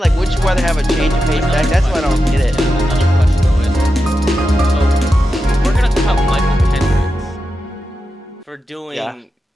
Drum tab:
RD |x-------------------------------|x-------------------------------|x-------------------------------|x-------------------------------|
HH |x---x-xxx---oxxxx---x-xxx---xxxx|x---x-xxx---oxxxx---x-xxx---xxxx|x---x-xxx---oxxx----x-xxx---xxxx|x---x-xxx---oxxxx---x-xxx---xxxx|
SD |----------o-----o-------------o-|----o-----o-----o---------------|----------o-----o-------------o-|----o-----o-----o---------------|
FT |--------------------------------|--------------------------------|--------------------------------|--------------------------------|
BD |o-------------------------------|o-----------o---------------o---|o-------------------------------|o-----------o---------------o---|

RD |--------------------------------|
HH |o-------------------------------|
SD |o-------------------------------|
FT |o-------------------------------|
BD |--------------------------------|